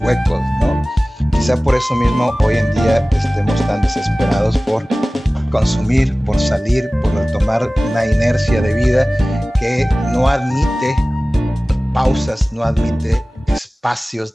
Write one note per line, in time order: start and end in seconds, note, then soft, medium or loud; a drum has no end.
0.00 0.24 A#1 medium
0.00 0.28 G5 loud
0.12 closed hi-hat medium
0.25 0.60 C2 loud
0.25 0.87 A5 loud
0.25 kick loud
0.25 cross-stick loud
0.25 closed hi-hat medium
0.49 0.57 D2 medium
0.49 0.57 A2 medium
0.61 0.83 D2 medium
0.61 0.77 F3 medium
0.61 0.75 F3 medium
0.61 0.75 A3 medium
0.61 0.78 A3 medium
0.61 0.75 D4 medium
0.61 0.78 D4 medium
0.61 kick medium
0.61 closed hi-hat medium
0.84 0.97 A#5 medium
0.84 closed hi-hat medium
0.97 1.06 A5 loud
0.97 kick loud
0.97 closed hi-hat loud
1.20 1.32 D2 medium
1.20 1.28 D2 medium
1.20 1.28 A2 medium
1.33 1.67 D#2 loud
1.33 1.49 F3 medium
1.33 1.47 F3 medium
1.33 1.47 A3 medium
1.33 1.49 A3 medium
1.33 1.47 D4 medium
1.33 1.50 D4 medium
1.33 1.41 A#5 loud
1.33 kick loud
1.33 closed hi-hat medium
1.56 closed hi-hat medium
1.68 2.29 C6 loud
1.68 kick loud
1.68 cross-stick medium
1.68 closed hi-hat medium
1.92 2.00 D2 medium
1.92 2.00 A2 medium
2.04 2.18 F3 medium
2.04 2.21 F3 medium
2.04 2.19 A3 medium
2.04 2.21 A3 medium
2.04 2.19 D4 medium
2.04 2.21 D4 loud
2.04 kick medium
2.04 open hi-hat medium
2.28 2.36 D2 medium
2.28 2.36 A2 medium
2.28 2.42 D6 loud
2.28 closed hi-hat medium
2.40 2.74 G1 loud
2.40 2.75 D5 loud
2.40 kick loud
2.40 snare medium
2.53 snare medium
2.63 2.71 G2 medium
2.63 2.71 D3 medium
2.76 3.10 F1 medium
2.76 2.90 G3 medium
2.76 2.92 A#3 loud
2.76 2.90 A#3 medium
2.76 2.92 D4 loud
2.76 2.90 D4 medium
2.76 2.93 G4 loud
2.76 3.09 F5 loud
2.76 snare medium
2.88 snare medium
2.99 3.07 G2 medium
2.99 3.07 D3 medium
3.11 3.46 G1 loud
3.11 3.45 G5 loud
3.11 kick loud
3.11 snare medium
3.24 snare medium
3.35 3.43 G2 medium
3.35 3.43 D3 medium
3.47 3.69 A1 loud
3.47 3.62 G3 medium
3.47 3.63 A#3 medium
3.47 3.62 A#3 medium
3.47 3.64 D4 medium
3.47 3.62 D4 medium
3.47 3.64 G4 loud
3.47 4.86 G5 loud
3.47 snare medium
3.60 snare medium
3.70 3.78 A#3 medium
3.70 3.78 D4 medium
3.83 kick loud
3.83 snare medium
3.96 snare medium
4.06 4.18 A1 medium
4.06 4.14 G2 medium
4.06 4.14 D3 medium
4.19 4.53 A#1 medium
4.19 4.33 G3 medium
4.19 4.33 A#3 medium
4.19 4.35 A#3 loud
4.19 4.33 D4 medium
4.19 4.36 D4 medium
4.19 4.36 G4 loud
4.19 snare medium
4.31 snare loud
4.42 4.50 G2 medium
4.42 4.50 D3 medium
4.54 kick medium
4.54 snare loud
4.67 snare medium
4.78 4.86 G2 medium
4.78 4.86 D3 medium
4.90 5.04 G3 medium
4.90 5.06 A#3 medium
4.90 5.04 A#3 medium
4.90 5.07 D4 medium
4.90 5.05 D4 medium
4.90 5.07 G4 medium
4.90 snare medium
5.03 snare loud
5.13 5.21 G2 medium
5.13 5.21 D3 medium
5.13 snare loud
5.26 5.60 D2 loud
5.26 kick loud
5.26 closed hi-hat medium
5.49 5.57 D2 medium
5.49 5.57 A2 medium
5.62 5.96 A#1 medium
5.62 5.78 F3 medium
5.62 5.76 F3 medium
5.62 5.76 A3 medium
5.62 5.78 A3 medium
5.62 5.76 D4 medium
5.62 5.79 D4 loud
5.62 kick medium
5.62 closed hi-hat medium
5.84 closed hi-hat medium
5.97 6.32 C2 loud
5.97 kick loud
5.97 cross-stick loud
5.97 closed hi-hat medium
6.20 6.28 D2 medium
6.20 6.28 A2 medium
6.33 6.55 D2 medium
6.33 6.49 F3 medium
6.33 6.47 F3 medium
6.33 6.47 A3 medium
6.33 6.50 A3 medium
6.33 6.47 D4 medium
6.33 6.50 D4 medium
6.33 6.67 D5 medium
6.33 kick medium
6.33 closed hi-hat medium
6.56 closed hi-hat soft
6.69 6.94 D5 medium
6.69 kick loud
6.69 closed hi-hat loud
6.92 7.00 D2 medium
6.92 7.05 D2 medium
6.92 7.00 A2 medium
6.92 7.18 C5 medium
7.05 7.39 D#2 medium
7.05 7.21 F3 medium
7.05 7.19 F3 medium
7.05 7.19 A3 medium
7.05 7.21 A3 medium
7.05 7.19 D4 medium
7.05 7.21 D4 medium
7.05 kick medium
7.05 closed hi-hat medium
7.17 7.42 D5 medium
7.28 closed hi-hat medium
7.40 7.89 C5 medium
7.40 kick medium
7.40 cross-stick medium
7.40 closed hi-hat medium
7.63 7.71 D2 medium
7.63 7.71 A2 medium
7.76 7.90 F3 medium
7.76 7.93 F3 medium
7.76 7.90 A3 medium
7.76 7.93 A3 medium
7.76 7.91 D4 medium
7.76 7.93 D4 medium
7.76 kick medium
7.76 open hi-hat medium
7.88 8.58 D5 medium
7.99 8.07 D2 medium
7.99 8.07 A2 medium
7.99 closed hi-hat medium
8.12 8.46 G1 loud
8.12 kick loud
8.12 closed hi-hat loud
8.35 8.43 G2 medium
8.35 8.43 D3 medium
8.48 8.82 F1 medium
8.48 8.62 G3 medium
8.48 8.64 A#3 loud
8.48 8.62 A#3 medium
8.48 8.62 D4 medium
8.48 8.64 D4 medium
8.48 8.64 G4 loud
8.48 kick medium
8.48 closed hi-hat medium
8.59 9.27 D5 loud
8.70 8.79 G2 medium
8.70 8.79 D3 medium
8.70 closed hi-hat soft
8.83 9.18 G1 medium
8.83 kick loud
8.83 cross-stick loud
8.83 closed hi-hat medium
9.07 9.15 G2 medium
9.07 9.15 D3 medium
9.19 9.41 A1 medium
9.19 9.33 G3 medium
9.19 9.33 A#3 medium
9.19 9.36 A#3 medium
9.19 9.33 D4 medium
9.19 9.36 D4 medium
9.19 9.36 G4 medium
9.19 kick medium
9.19 closed hi-hat medium
9.31 9.57 F5 medium
9.42 9.50 A#3 medium
9.42 9.50 D4 medium
9.42 closed hi-hat soft
9.55 9.79 G5 loud
9.55 kick loud
9.55 closed hi-hat loud
9.78 9.90 A1 medium
9.78 9.86 G2 medium
9.78 9.86 D3 medium
9.78 10.04 G5 loud
9.91 10.25 A#1 medium
9.91 10.05 G3 medium
9.91 10.07 A#3 medium
9.91 10.05 A#3 medium
9.91 10.05 D4 medium
9.91 10.07 D4 medium
9.91 10.08 G4 medium
9.91 kick medium
9.91 closed hi-hat medium
10.03 10.29 F5 loud
10.13 10.22 G2 medium
10.13 10.21 D3 medium
10.13 closed hi-hat medium
10.26 10.52 G5 medium
10.26 kick loud
10.26 cross-stick medium
10.26 closed hi-hat medium
10.49 10.57 G2 medium
10.49 10.57 D3 medium
10.49 11.22 A#5 loud
10.62 10.76 G3 medium
10.62 10.76 A#3 medium
10.62 10.79 A#3 medium
10.62 10.76 D4 medium
10.62 10.79 D4 medium
10.62 10.79 G4 medium
10.62 kick medium
10.62 open hi-hat medium
10.85 10.93 G2 medium
10.85 10.93 D3 medium
10.85 closed hi-hat medium
10.98 11.32 D2 loud
10.98 kick loud
10.98 closed hi-hat medium
11.21 11.29 D2 medium
11.21 11.29 A2 medium
11.34 11.68 A#1 medium
11.34 11.48 F3 medium
11.34 11.50 F3 medium
11.34 11.48 A3 medium
11.34 11.50 A3 medium
11.34 11.48 D4 medium
11.34 11.51 D4 medium
11.34 kick medium
11.34 closed hi-hat medium
11.56 closed hi-hat soft
11.69 12.04 C2 medium
11.69 kick loud
11.69 cross-stick loud
11.69 closed hi-hat medium
11.93 12.00 D2 medium
11.93 12.01 A2 medium
12.05 12.27 D2 medium
12.05 12.21 F3 medium
12.05 12.19 F3 medium
12.05 12.22 A3 medium
12.05 12.20 A3 medium
12.05 12.22 D4 loud
12.05 12.20 D4 medium
12.05 kick medium
12.05 closed hi-hat medium
12.28 closed hi-hat medium
12.41 kick loud
12.41 closed hi-hat loud
12.64 12.72 D2 medium
12.64 12.76 D2 medium
12.64 12.72 A2 medium
12.77 13.11 D#2 loud
12.77 12.91 F3 medium
12.77 12.93 F3 medium
12.77 12.91 A3 medium
12.77 12.93 A3 medium
12.77 12.91 D4 medium
12.77 12.94 D4 medium
12.77 kick medium
12.77 closed hi-hat medium
13.00 closed hi-hat medium
13.12 13.21 A5 medium
13.12 kick loud
13.12 cross-stick medium
13.12 closed hi-hat medium
13.35 13.43 D2 soft
13.35 13.43 A2 medium
13.48 13.58 F3 medium
13.48 13.58 A3 medium
13.48 13.58 D4 medium
13.48 13.58 G5 medium
13.48 kick medium
13.48 open hi-hat medium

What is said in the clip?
huecos, ¿no? Quizá por eso mismo hoy en día estemos tan desesperados por consumir, por salir, por retomar una inercia de vida que no admite pausas, no admite espacios